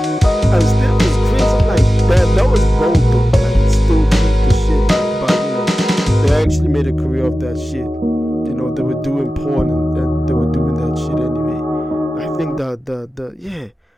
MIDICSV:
0, 0, Header, 1, 7, 480
1, 0, Start_track
1, 0, Key_signature, -6, "minor"
1, 0, Tempo, 779221
1, 137, Time_signature, 4, 2, 24, 8
1, 7749, End_track
2, 0, Start_track
2, 0, Title_t, "Felt piano"
2, 0, Program_c, 0, 0
2, 0, Note_on_c, 0, 78, 92
2, 148, Note_off_c, 0, 78, 0
2, 148, Note_on_c, 0, 75, 86
2, 838, Note_off_c, 0, 75, 0
2, 863, Note_on_c, 0, 75, 77
2, 1795, Note_off_c, 0, 75, 0
2, 2053, Note_on_c, 0, 73, 108
2, 2751, Note_off_c, 0, 73, 0
2, 3015, Note_on_c, 0, 75, 102
2, 3245, Note_off_c, 0, 75, 0
2, 3254, Note_on_c, 0, 75, 101
2, 3711, Note_off_c, 0, 75, 0
2, 7749, End_track
3, 0, Start_track
3, 0, Title_t, "Synth texture"
3, 0, Program_c, 1, 99
3, 3969, Note_on_c, 1, 68, 72
3, 7749, Note_off_c, 1, 68, 0
3, 7749, End_track
4, 0, Start_track
4, 0, Title_t, "Tonewheel organ"
4, 0, Program_c, 2, 16
4, 0, Note_on_c, 2, 51, 80
4, 0, Note_on_c, 2, 63, 75
4, 0, Note_on_c, 2, 66, 76
4, 0, Note_on_c, 2, 73, 97
4, 107, Note_off_c, 2, 51, 0
4, 111, Note_off_c, 2, 63, 0
4, 114, Note_off_c, 2, 66, 0
4, 116, Note_off_c, 2, 73, 0
4, 132, Note_on_c, 2, 56, 78
4, 138, Note_on_c, 2, 66, 75
4, 143, Note_on_c, 2, 70, 72
4, 150, Note_on_c, 2, 71, 87
4, 1308, Note_off_c, 2, 56, 0
4, 1311, Note_off_c, 2, 66, 0
4, 1314, Note_off_c, 2, 70, 0
4, 1317, Note_off_c, 2, 71, 0
4, 1330, Note_on_c, 2, 56, 85
4, 1337, Note_on_c, 2, 66, 77
4, 1341, Note_on_c, 2, 70, 71
4, 1349, Note_on_c, 2, 71, 94
4, 2027, Note_off_c, 2, 56, 0
4, 2031, Note_off_c, 2, 66, 0
4, 2033, Note_off_c, 2, 70, 0
4, 2036, Note_off_c, 2, 71, 0
4, 2050, Note_on_c, 2, 56, 77
4, 2056, Note_on_c, 2, 66, 70
4, 2063, Note_on_c, 2, 70, 73
4, 2067, Note_on_c, 2, 71, 82
4, 3227, Note_off_c, 2, 56, 0
4, 3230, Note_off_c, 2, 66, 0
4, 3234, Note_off_c, 2, 70, 0
4, 3235, Note_off_c, 2, 71, 0
4, 3248, Note_on_c, 2, 56, 86
4, 3255, Note_on_c, 2, 66, 79
4, 3262, Note_on_c, 2, 70, 82
4, 3266, Note_on_c, 2, 71, 93
4, 3946, Note_off_c, 2, 56, 0
4, 3949, Note_off_c, 2, 66, 0
4, 3953, Note_off_c, 2, 70, 0
4, 3955, Note_off_c, 2, 71, 0
4, 3971, Note_on_c, 2, 51, 62
4, 3977, Note_on_c, 2, 63, 55
4, 3983, Note_on_c, 2, 66, 58
4, 3988, Note_on_c, 2, 73, 72
4, 7749, Note_off_c, 2, 51, 0
4, 7749, Note_off_c, 2, 63, 0
4, 7749, Note_off_c, 2, 66, 0
4, 7749, Note_off_c, 2, 73, 0
4, 7749, End_track
5, 0, Start_track
5, 0, Title_t, "Nylon-string guitar"
5, 0, Program_c, 3, 24
5, 3974, Note_on_c, 3, 63, 86
5, 4204, Note_off_c, 3, 63, 0
5, 4455, Note_on_c, 3, 63, 60
5, 4685, Note_off_c, 3, 63, 0
5, 4938, Note_on_c, 3, 58, 66
5, 5395, Note_off_c, 3, 58, 0
5, 5417, Note_on_c, 3, 63, 85
5, 5646, Note_off_c, 3, 63, 0
5, 5899, Note_on_c, 3, 63, 73
5, 6127, Note_off_c, 3, 63, 0
5, 6378, Note_on_c, 3, 58, 64
5, 6836, Note_off_c, 3, 58, 0
5, 6855, Note_on_c, 3, 63, 83
5, 7085, Note_off_c, 3, 63, 0
5, 7336, Note_on_c, 3, 63, 67
5, 7565, Note_off_c, 3, 63, 0
5, 7749, End_track
6, 0, Start_track
6, 0, Title_t, "Upright bass"
6, 0, Program_c, 4, 32
6, 264, Note_on_c, 4, 32, 93
6, 1074, Note_off_c, 4, 32, 0
6, 1097, Note_on_c, 4, 32, 89
6, 1682, Note_off_c, 4, 32, 0
6, 1816, Note_on_c, 4, 34, 90
6, 2162, Note_off_c, 4, 34, 0
6, 2186, Note_on_c, 4, 32, 89
6, 2995, Note_off_c, 4, 32, 0
6, 3736, Note_on_c, 4, 32, 79
6, 3950, Note_off_c, 4, 32, 0
6, 3976, Note_on_c, 4, 39, 72
6, 5874, Note_off_c, 4, 39, 0
6, 5898, Note_on_c, 4, 39, 76
6, 7749, Note_off_c, 4, 39, 0
6, 7749, End_track
7, 0, Start_track
7, 0, Title_t, "Drums"
7, 23, Note_on_c, 9, 51, 42
7, 85, Note_off_c, 9, 51, 0
7, 131, Note_on_c, 9, 51, 86
7, 134, Note_on_c, 9, 36, 107
7, 193, Note_off_c, 9, 51, 0
7, 195, Note_off_c, 9, 36, 0
7, 261, Note_on_c, 9, 51, 44
7, 322, Note_off_c, 9, 51, 0
7, 373, Note_on_c, 9, 51, 75
7, 435, Note_off_c, 9, 51, 0
7, 614, Note_on_c, 9, 51, 84
7, 618, Note_on_c, 9, 38, 112
7, 676, Note_off_c, 9, 51, 0
7, 679, Note_off_c, 9, 38, 0
7, 855, Note_on_c, 9, 51, 67
7, 859, Note_on_c, 9, 38, 50
7, 917, Note_off_c, 9, 51, 0
7, 920, Note_off_c, 9, 38, 0
7, 985, Note_on_c, 9, 36, 86
7, 1047, Note_off_c, 9, 36, 0
7, 1092, Note_on_c, 9, 51, 90
7, 1095, Note_on_c, 9, 36, 104
7, 1154, Note_off_c, 9, 51, 0
7, 1156, Note_off_c, 9, 36, 0
7, 1226, Note_on_c, 9, 51, 42
7, 1287, Note_off_c, 9, 51, 0
7, 1335, Note_on_c, 9, 51, 86
7, 1336, Note_on_c, 9, 36, 101
7, 1397, Note_off_c, 9, 36, 0
7, 1397, Note_off_c, 9, 51, 0
7, 1467, Note_on_c, 9, 51, 38
7, 1529, Note_off_c, 9, 51, 0
7, 1577, Note_on_c, 9, 51, 55
7, 1638, Note_off_c, 9, 51, 0
7, 1816, Note_on_c, 9, 36, 86
7, 1817, Note_on_c, 9, 51, 64
7, 1878, Note_off_c, 9, 36, 0
7, 1878, Note_off_c, 9, 51, 0
7, 2056, Note_on_c, 9, 36, 106
7, 2057, Note_on_c, 9, 51, 78
7, 2118, Note_off_c, 9, 36, 0
7, 2118, Note_off_c, 9, 51, 0
7, 2296, Note_on_c, 9, 51, 69
7, 2358, Note_off_c, 9, 51, 0
7, 2534, Note_on_c, 9, 51, 84
7, 2538, Note_on_c, 9, 38, 113
7, 2596, Note_off_c, 9, 51, 0
7, 2599, Note_off_c, 9, 38, 0
7, 2774, Note_on_c, 9, 51, 64
7, 2775, Note_on_c, 9, 36, 93
7, 2836, Note_off_c, 9, 36, 0
7, 2836, Note_off_c, 9, 51, 0
7, 3012, Note_on_c, 9, 51, 77
7, 3016, Note_on_c, 9, 38, 101
7, 3074, Note_off_c, 9, 51, 0
7, 3077, Note_off_c, 9, 38, 0
7, 3253, Note_on_c, 9, 51, 78
7, 3257, Note_on_c, 9, 38, 113
7, 3315, Note_off_c, 9, 51, 0
7, 3319, Note_off_c, 9, 38, 0
7, 3494, Note_on_c, 9, 51, 63
7, 3497, Note_on_c, 9, 38, 88
7, 3555, Note_off_c, 9, 51, 0
7, 3559, Note_off_c, 9, 38, 0
7, 3561, Note_on_c, 9, 51, 62
7, 3565, Note_on_c, 9, 38, 84
7, 3623, Note_off_c, 9, 51, 0
7, 3625, Note_on_c, 9, 51, 62
7, 3626, Note_off_c, 9, 38, 0
7, 3629, Note_on_c, 9, 38, 86
7, 3679, Note_off_c, 9, 51, 0
7, 3679, Note_on_c, 9, 51, 64
7, 3683, Note_off_c, 9, 38, 0
7, 3683, Note_on_c, 9, 38, 82
7, 3735, Note_off_c, 9, 51, 0
7, 3735, Note_on_c, 9, 51, 60
7, 3744, Note_off_c, 9, 38, 0
7, 3797, Note_off_c, 9, 51, 0
7, 3866, Note_on_c, 9, 36, 90
7, 3866, Note_on_c, 9, 51, 72
7, 3927, Note_off_c, 9, 36, 0
7, 3928, Note_off_c, 9, 51, 0
7, 7749, End_track
0, 0, End_of_file